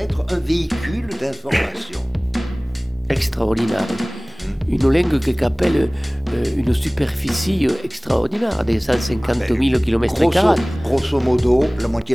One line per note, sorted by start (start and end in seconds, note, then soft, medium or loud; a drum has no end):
0.00 0.67 B1 loud
0.10 kick medium
0.29 closed hi-hat medium
0.70 1.07 C#2 medium
0.70 snare loud
0.70 closed hi-hat medium
1.11 snare soft
1.11 closed hi-hat medium
1.33 closed hi-hat soft
1.52 kick medium
1.52 closed hi-hat medium
1.75 snare soft
1.93 3.54 B1 loud
1.93 closed hi-hat medium
2.15 kick medium
2.34 snare loud
2.34 closed hi-hat medium
2.75 closed hi-hat medium
3.16 kick loud
3.16 closed hi-hat medium
3.57 snare medium
3.57 closed hi-hat medium
3.68 snare medium
3.68 closed hi-hat medium
3.79 snare medium
3.79 closed hi-hat medium
3.89 snare medium
3.89 closed hi-hat medium
3.98 snare loud
3.98 closed hi-hat medium
4.40 4.77 F#1 medium
4.40 closed hi-hat medium
4.61 kick medium
4.81 7.24 C#2 medium
4.81 kick loud
4.81 closed hi-hat medium
5.03 snare medium
5.22 closed hi-hat medium
5.43 kick medium
5.63 snare loud
5.63 closed hi-hat medium
6.04 closed hi-hat medium
6.27 snare soft
6.45 closed hi-hat medium
6.67 kick loud
6.86 closed hi-hat medium
7.27 7.64 D#2 medium
7.27 snare loud
7.27 closed hi-hat medium
7.69 snare soft
7.69 closed hi-hat medium
7.91 closed hi-hat soft
8.10 kick medium
8.10 closed hi-hat medium
8.33 snare soft
8.51 10.12 C#2 loud
8.51 closed hi-hat medium
8.73 kick loud
8.92 snare loud
8.92 closed hi-hat medium
9.33 closed hi-hat medium
9.74 kick loud
9.74 closed hi-hat medium
10.16 11.35 D#2 medium
10.16 closed hi-hat medium
10.37 closed hi-hat soft
10.56 snare loud
10.56 closed hi-hat medium
10.98 closed hi-hat medium
11.20 snare soft
11.39 12.02 B1 loud
11.39 kick loud
11.39 closed hi-hat medium
11.62 snare medium
11.80 closed hi-hat medium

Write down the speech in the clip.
être un véhicule d'information. extraordinaire. Une langue qui appelle euh, une superficie extraordinaire, des 150 000 km grosso, grosso modo, la moitié